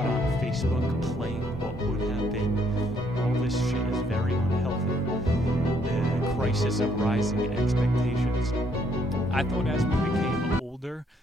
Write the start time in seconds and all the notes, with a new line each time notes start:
0.02 B1 B2 D#4 F#4 A4 B4 E5
0.11 B2
0.19 B1 B2 D#4 E4
0.24 B2 F#4
0.34 B2
0.42 B2 A4 D#5
0.50 B2
0.62 E1 E2 G4 B4 E5
0.81 E4 G4 B4 E5
1.01 G3 B3 G4 B4 E5
1.21 E1 E2 G4 B4 E5
1.41 G4 B4 E5
1.60 G3 B3 G4 B4 E5
1.78 G#1 G#2 G#4 B4 D#5
1.99 D#4 G#4 B4 D#5
2.17 B3 D#4 G#4 B4 D#5
2.36 G#1 G#2 G#4 B4 D#5
2.56 G#4 B4 D#5
2.75 B3 D#4 G#4 B4 D#5
2.95 B1 B2 F#4 B4 D#5
3.14 D#4 F#4 B4 D#5
3.34 B3 D#4 F#4 B4 D#5
3.52 B1 B2 F#4 B4 D#5
3.72 F#4 B4 D#5
3.91 B3 D#4 F#4 B4 D#5
4.10 F#1 F#2 F#4 A4 C#5
4.29 C#4 F#4 A4 C#5
4.49 A3 F#4 A4 C#5
4.68 F#1 F#2 F#4 A4 C#5
4.87 F#4 A4 C#5
5.06 A3 F#4 A4 C#5
5.25 E1 E2 G4 B4 E5
5.45 E4 G4 B4 E5
5.64 B3 G4 B4 E5
5.83 E1 E2 G4 B4 E5
6.02 G4 B4 E5
6.21 B3 G4 B4 E5
6.40 G#1 G#2 G#4 B4 D#5
6.59 D#4 G#4 B4 D#5
6.78 B3 D#4 G#4 B4 D#5
6.97 G#1 G#2 G#4 B4 D#5
7.17 G#4 B4 D#5
7.36 B3 D#4 G#4 B4 D#5
7.55 B1 B2 F#4 B4 D#5
7.75 D#4 F#4 B4 D#5
7.94 B3 D#4 F#4 B4 D#5
8.13 B1 B2 F#4 B4 D#5
8.33 F#4 B4 D#5
8.52 B3 D#4 F#4 B4 D#5
8.72 F#1 F#2 F#4 A4 C#5
8.91 C#4 F#4 A4 C#5
9.12 A3 C#4 F#4 A4 C#5
9.32 B1 B2 F#4 A4 D#5
9.40 B2
9.48 B2 D#5
9.53 B2 D#4 F#4 A4
9.64 B2
9.72 B2 A3 D#4 F#4 A4 D#5 F#5
9.80 B2
9.91 E1 E2 E3 G3 B3 E4 G4 G5, concert bass drum, snare, crash
10.11 E1 E2 G3 C4 D#4 E4 F#4, snare
10.31 E1 E2 G3 B3 E4 G4, snare
10.50 E1 E2 G3 E4 G4 B4 E5 B5, concert bass drum, snare